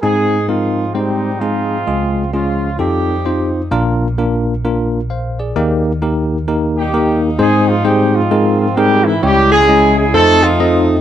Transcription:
0.02 G#2 G#3 C4 D#4 G#4
0.48 F3 G#3 C4 D#4 F4 A#4
0.94 G3 G#3 C4 D#4 G4 C5
1.40 F3 G#3 C4 D#4 F4 G#4
1.87 C#2 C#3 G#3 F4 G#4
2.33 F3 G#3 C#4 F4 G#4
2.79 F2 G3 C4 D#4 F4 G4 A4
3.25 C4 D#4 F4 C5
3.71 A#1 A#2 A#3 D4 F4 A#4
4.18 A#3 D4 F4 A#4
4.65 A#3 D4 F4 A#4
5.10 C5 F5
5.39 G#4 D5
5.56 D#2 D#3 A#3 D#4 G4 A#4
6.02 A#3 D#4 G4 A#4
6.48 A#3 D#4 G4 A#4
6.78 G3 A#3 D#4 G4
6.94 A#3 D#4 G4 A#4
7.39 G#2 G#3 C4 D#4 G#4 C5
7.69 F3 F4
7.85 G3 G#3 C4 D#4 G4 G#4 C5
8.15 F3 G#3 C4 F4
8.31 G#3 C4 D#4 G#4 A#4
8.60 F3 F4
8.77 G3 G#3 C4 D#4 G4 G#4 A#4
9.05 E3 E4
9.23 C#2 C#3 G3 G#3 C#4 E4 G4 G#4 C#5
9.52 G#3 C#4 E4 G#4
9.69 G#3 C#4 E4 G#4 D#5
9.98 G#3 G#4
10.14 F2 A3 C4 D#4 F4 A4 C5
10.44 F3 A3 C4 F4
10.60 C4 D#4 F4 A4 D#5

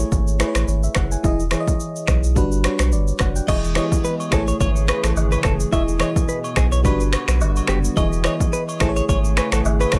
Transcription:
Already playing: A3 E4 G#4 C#5
0.12 G#1, kick, shaker
0.27 shaker
0.39 A3 E4 G#4 B4, finger snap, cross-stick, shaker
0.48 C#5
0.55 A1, finger snap, cross-stick, shaker
0.68 G#1 C#5, shaker
0.83 E5, shaker
0.95 F#1 F#5, finger snap, kick, cross-stick, shaker
1.12 G#5, shaker
1.23 E1 E3 E4 G#4 D#5, kick, shaker
1.40 shaker
1.51 E3 E4 G#4 C#5, finger snap, cross-stick, shaker
1.60 D#5
1.68 kick, shaker
1.80 shaker
1.96 shaker
2.07 B1, finger snap, kick, cross-stick, shaker
2.24 shaker
2.35 G1 G3 D4 F#4 B4, kick, shaker
2.52 shaker
2.63 G3 D4 F#4 C#5, finger snap, cross-stick, shaker
2.79 B1, finger snap, cross-stick, shaker
2.92 G1 D5, shaker
3.08 shaker
3.19 F#1 F#5, finger snap, kick, cross-stick, shaker
3.36 G5, shaker
3.47 E1 E3 G#3 B3 E4 G#4 D#5, kick, crash, high agogo, shaker
3.64 shaker
3.75 E3 E4 G4 C#5 D#5, finger snap, cross-stick, high agogo, shaker
3.83 G#4
3.92 kick, shaker
4.05 B4, shaker
4.20 high agogo, shaker
4.31 A1 C#3 E3 A3 E4 G#4 A4 C#5, finger snap, kick, cross-stick, shaker
4.48 C#5, shaker
4.61 G#1 C#5, kick, high agogo, shaker
4.76 shaker
4.88 B4, finger snap, cross-stick, high agogo, shaker
5.04 A1 A4, finger snap, cross-stick, shaker
5.17 G#1, low woodblock, shaker
5.32 B4, high agogo, shaker
5.43 F#1 A4, finger snap, kick, cross-stick, shaker
5.60 shaker
5.71 E1 B2 E3 B3 E4 G#4 D#5 E5, kick, high agogo, shaker
5.88 shaker
5.99 E3 E4 G#4 C#5 D#5, finger snap, cross-stick, high agogo, shaker
6.16 kick, shaker
6.29 B4, shaker
6.44 high agogo, shaker
6.56 B1 G#4, finger snap, kick, cross-stick, shaker
6.72 C#5, shaker
6.84 G1 D3 G3 D4 F#4 B4, kick, high agogo, shaker
7.00 shaker
7.13 finger snap, cross-stick, high agogo, shaker
7.28 B1, finger snap, cross-stick, shaker
7.41 G1, low woodblock, shaker
7.56 high agogo, shaker
7.67 F#1 G4, finger snap, cross-stick, shaker
7.85 shaker
7.96 E1 E3 E4 G#4 D#5, kick, high agogo, shaker
8.13 shaker
8.24 E3 E4 G#4 C#5 D#5, finger snap, cross-stick, high agogo, shaker
8.40 kick, shaker
8.53 B4, shaker
8.69 high agogo, shaker
8.80 A1 C#3 A3 E4 G#4 A4 C5, finger snap, kick, cross-stick, shaker
8.89 C#5
8.96 C#5, shaker
9.09 G#1 C#5, kick, high agogo, shaker
9.25 shaker
9.37 B4 G#5, finger snap, cross-stick, high agogo, shaker
9.52 A1 A4 F#5, finger snap, cross-stick, shaker
9.65 G#1 E5, low woodblock, shaker
9.80 B4, high agogo, shaker
9.92 F#1 A4 C#5, finger snap, kick, cross-stick, shaker

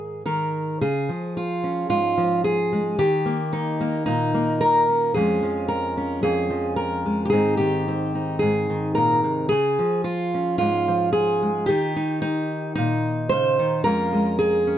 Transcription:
Already playing: G#2 D#3 G#4
0.26 D#3 A#4
0.81 C#3 G#4
1.09 F3
1.37 F4
1.64 C#4
1.89 G#2 F4
2.18 F3
2.44 G#4
2.73 G#3
2.99 D#3 G4
3.26 A#3
3.53 D#4
3.81 A#3
4.06 A#2 D#4
4.34 A#3
4.61 A#4
4.89 C#4
5.14 F2 F3 G#3 C#4 G#4
5.43 F3
5.68 A#4
5.97 C#4
6.23 F2 G#4
6.50 F3
6.76 A#4
7.06 G#3
7.25 G4
7.30 G#2 D#3 C4 D#4 G#4
7.57 D#3 G4
7.88 C4
8.15 D#4
8.39 G#2 G#4
8.70 D#3
8.95 A#2 A#4
9.24 C3
9.49 C#3 G#4
9.79 F3
10.04 F4
10.34 C#4
10.58 G#2 F4
10.88 F3
11.13 G#4
11.42 G#3
11.66 D#3 D#4 G4
11.96 D#4
12.22 D#4
12.75 A#2 D#4
13.29 C#3 C5
13.59 D#3
13.84 F2 G#3 C#4 F4 A#4
14.13 G#3
14.39 G#4
14.67 C#4

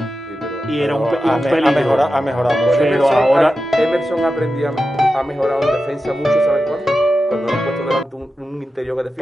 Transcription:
0.00 A2 E4
0.41 E4
0.63 A2
1.05 E4
1.26 A2 C#4
1.66 E4 C#5
1.89 G2
2.28 F#2
2.50 E2 E4 D5
2.93 G#4
3.11 E2 E5
3.56 E4
3.73 E2 E5
3.77 B3
4.17 E4
4.38 B2
4.77 C#3 G5
4.99 D3 F#4 G5
5.10 F#5
5.42 A4
5.62 D3 E5
6.05 F#4
6.25 D3 A3 D5
6.66 F#4
6.87 D3 D5
7.31 A3
7.48 A2 C5 C#5
7.52 E3 C#4 E4
7.90 E4 C5

